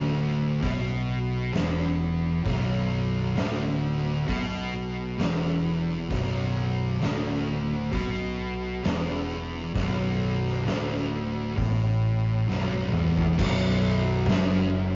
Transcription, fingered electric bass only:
0.00 0.58 D1 medium
0.63 1.50 B1 loud
1.54 2.41 E1 loud
2.46 3.33 B0 medium
3.37 4.24 D1 medium
4.28 5.15 B1 medium
5.19 6.06 E1 medium
6.11 6.98 B0 loud
7.02 7.89 D1 medium
7.93 8.80 B1 loud
8.84 9.71 E1 medium
9.76 10.63 B0 loud
10.66 11.53 D1 medium
11.58 12.44 A1 medium
12.48 12.90 B0 medium
12.94 13.35 E1 loud
13.39 14.25 B0 loud
14.29 14.95 F#1 medium

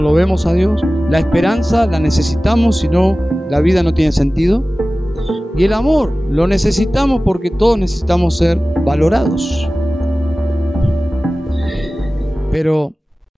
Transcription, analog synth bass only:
0.08 0.41 D2 loud
0.45 0.79 D2 loud
0.82 1.16 D2 medium
1.20 1.30 C2 loud
1.57 1.77 D2 medium
1.81 2.02 D2 medium
2.06 2.40 D2 loud
2.44 2.77 D2 loud
2.81 3.14 D2 medium
3.18 3.28 C2 loud
3.55 3.75 D2 medium
3.80 4.00 D2 medium
4.05 4.38 G1 loud
4.42 4.75 G1 loud
4.79 5.13 G1 medium
5.17 5.26 F1 medium
5.53 5.73 G1 medium
5.78 5.98 G1 medium
6.03 6.36 G1 loud
6.40 6.74 G1 loud
6.77 7.11 G1 medium
7.15 7.25 F1 loud
7.52 7.72 G1 medium
7.76 7.96 G1 medium
8.01 8.35 D2 loud
8.39 8.72 D2 loud
8.76 9.09 D2 medium
9.13 9.23 C2 loud
9.50 9.70 D2 medium
9.75 9.95 D2 medium
10.00 10.33 D2 loud
10.37 10.70 D2 loud
10.74 11.08 D2 medium
11.12 11.21 C2 medium
11.48 11.68 D2 medium
11.73 11.83 D1 loud
11.98 12.32 G1 loud
12.35 12.55 G1 loud

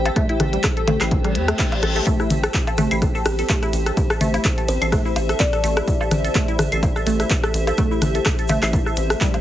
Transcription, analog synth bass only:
0.40 0.58 A1 loud
0.88 0.97 A1 medium
1.01 1.37 A1 medium
1.35 1.53 E2 medium
1.83 2.00 A1 medium
2.30 2.48 A1 loud
2.78 2.87 A1 medium
2.91 3.07 A1 medium
3.26 3.43 A1 medium
3.73 3.91 A1 medium
4.21 4.38 A1 loud
4.69 4.78 A1 medium
4.82 4.98 A1 medium
5.16 5.34 A1 medium
5.64 5.81 A1 medium
6.11 6.29 A1 loud
6.59 6.68 A1 medium
6.72 6.88 A1 medium
7.07 7.24 A1 medium
7.54 7.72 A1 medium
8.02 8.19 A1 loud
8.49 8.59 A1 medium
8.63 8.79 A1 medium
8.97 9.15 A1 medium

